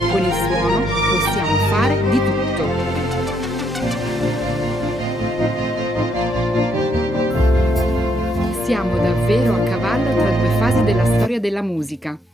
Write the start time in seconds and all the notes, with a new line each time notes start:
Already playing: A1 A2 D#3 F3 A3 C4 F4 A4 C5 C6
0.12 F3 F5
0.30 G#1 G#2 A#4 G5
0.49 F3 G#5
0.69 D3 A#5
0.88 F3 D6
1.07 D#3
1.26 F3 G5
1.44 G1 G2 G3 D#4 D#5 A#5
1.64 G3 A5
1.83 D#4 A#4 G5
2.03 G2 C4 G4 C5
2.23 C4
2.43 D#4 A#4 D#5
2.62 F1 F2 F4 A4 F5
2.83 C4
3.03 C3
3.23 C4
3.43 A#3
3.62 C4
3.80 A#1 A#2 F3 A#3 F4 D5
3.99 A#1 A#2 A#3 D4 F4 D5
4.20 A#1 A#2 F3 A#3 D4 F4 A#4 D5
4.40 A#1 A#2 A#3 F4 D5
4.59 A#1 A#2 A#3 F4 A#4 D5
4.80 A#1 A#2 F3 A#3 D4 F4 D5
4.98 A1 A2 C4 F4 D#5
5.18 A1 A2 C4 D#4 F4 D#5
5.37 A1 A2 F3 C4 D#4 F4 C5 D#5
5.56 A1 A2 C4 F4 D#5
5.75 A1 A2 C4 F4 C5 D#5
5.95 A1 A2 F3 C4 D#4 F4 D#5
6.14 A#1 A#2 F3 A#3 F4 D5
6.33 A#1 A#2 A#3 D4 F4 D5
6.53 A#1 A#2 F3 A#3 D4 F4 A#4 D5
6.73 D#2 D#3 G3 D#4 G4 C5
6.93 D#2 G3 C4 G4 C5
7.13 D#2 G3 C4 G4 C5
7.34 F1 F2 F3 A3 F4 C5
7.54 F1 F2 A3 F4 C5
7.74 F1 F2 A3 C4 F4 C5
7.95 F1 F2 A3 F4 C5 F5
8.15 F1 F2 A3 F4 C5
8.36 F1 F2 A3 C4 F4 A4 C5
8.56 A#1 A#2 A#3 F4 D5
8.78 D4
8.97 F3 D4 A#4
9.18 D5
9.38 A#4
9.57 F3 D4 F4
9.75 A1 A2 C4 F4 D#5
9.96 D#4
10.15 F3 D#4 C5
10.35 D#5
10.55 C5
10.74 F3 D#4 F4
10.93 A#1 A#2 A#3 F4 D5
11.13 D4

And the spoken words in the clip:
Con il suono possiamo fare di tutto. Siamo davvero a cavallo tra due fasi della storia della musica.